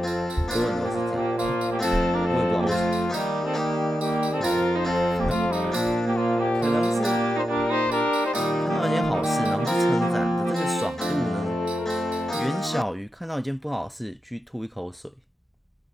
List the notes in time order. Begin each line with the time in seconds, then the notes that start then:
Already playing: F2
0.03 F3 C4 F4 A4, tambourine
0.30 tambourine
0.48 A#2 F3 A#3 D4 F4, tambourine
0.84 A#3 G4
0.93 F3 A#3 F4
1.15 A#3 G4
1.38 F3 A#3 F4, tambourine
1.61 tambourine
1.70 A#3 G4
1.79 F2 F3 A3 C4 F4 A4, tambourine
1.83 F2
2.14 D4 A#4
2.25 F3 C4 A4
2.59 A#3 G4
2.67 F3 A3 C4 F4
2.71 tambourine
2.93 tambourine
3.10 D#3 A#3 D#4 G4
3.14 D#3 G3, tambourine
3.45 C4 A4
3.54 G3 A#3 D#4 G4
4.00 G3 A#3 G4, tambourine
4.23 tambourine
4.33 C4 A4
4.41 F2 F3 C4 F4 A#4, tambourine
4.75 D#4 C5
4.85 F3 C4 F4 A4
5.19 A#3 G4
5.29 F3 A3 F4, tambourine
5.50 G3 D#4, tambourine
5.72 A#2 F3 A#3 D4, tambourine
6.06 A#3 G4
6.16 F3 A#3 F4
6.37 A#3 G4
6.60 F3 A#3 F4, tambourine
6.83 tambourine
6.93 A#3 G4
7.03 G3 A#3 D4 G4, tambourine
7.36 D#4 C5
7.48 G3 D4 A#4
7.69 D#4 C5
7.91 G3 D4 A#4, tambourine
8.13 tambourine
8.24 D#4 C5
8.34 A#2 D#3 G3 D#4, tambourine
8.69 A#3 G4
8.79 A3 F4
9.12 G3 D#4
9.22 G3 A#3 G4, tambourine
9.45 tambourine
9.57 A#3 G4
9.65 F3 A#3 C4 A#4, tambourine
9.69 F4
10.00 A#3 G4
10.11 A#3 C4 F4
10.44 A#3 G4
10.54 C4 A4, tambourine
10.79 tambourine
10.98 F2 A3 C4 D4 F4, tambourine
11.43 C4 A4
11.67 tambourine
11.79 A#4
11.86 A3 C4 A4
11.90 tambourine
12.12 tambourine
12.29 D#3 A#3 D#4
12.33 D#3 G4, tambourine
12.67 F4
12.73 A#3 D#4
12.77 G4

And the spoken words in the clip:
很多人都是这样。我也不知道为什么，嗯，可能是。看到一件好事，然后去称赞的这个爽度呢，远小于看到一件不好事去吐一口水。